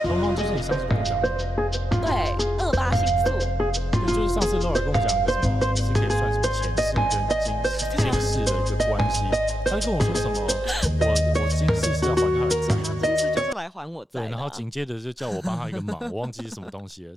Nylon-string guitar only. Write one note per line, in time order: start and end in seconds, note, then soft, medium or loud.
0.04 0.36 F4 medium
0.37 0.56 G#4 medium
0.71 0.82 C5 medium
0.90 1.22 F5 medium
1.23 1.37 C5 medium
1.57 1.66 G#4 medium
1.91 2.04 F4 medium
2.06 2.38 F4 medium
2.39 2.57 G#4 medium
2.73 2.84 C5 medium
2.92 3.24 F5 medium
3.26 3.40 C5 medium
3.60 3.68 G#4 medium
3.93 4.06 F4 medium
4.08 4.40 F4 medium
4.41 4.60 G#4 medium
4.75 4.86 C5 medium
4.94 5.26 F5 medium
5.28 5.42 C5 medium
5.61 5.70 C5 medium
5.95 6.09 G#4 medium
6.10 6.42 G#4 medium
6.44 6.62 C5 medium
6.78 6.89 D#5 medium
6.97 7.29 G#5 medium
7.30 7.44 D#5 medium
7.64 7.73 C5 medium
7.98 8.11 G#4 medium
8.13 8.45 G#4 medium
8.46 8.65 C5 medium
8.80 8.91 D#5 medium
8.99 9.31 G#5 medium
9.32 9.46 D#5 medium
9.66 9.74 C5 medium
10.00 10.13 G#4 medium
10.14 10.47 G#4 medium
10.48 10.67 C5 medium
11.01 11.33 D#5 medium
11.35 11.49 C#5 medium
11.69 11.77 A#4 medium
11.83 11.94 C#5 medium
12.02 12.16 F#4 medium
12.17 12.49 F#4 medium
12.51 12.69 A#4 medium
13.03 13.35 D#5 medium
13.37 13.51 C#5 medium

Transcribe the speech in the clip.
东方就是你上次跟我讲那个吗。对二八星宿，对，就是上次 Laura 跟我讲一个什么，也是可以算什么前世跟今世、 啊今世的一个关系。他就跟我说什么，我我今世是要还他的债，他今世就是来还我债对，然后紧接着就叫我帮他一个忙， 我忘记是什么东西了。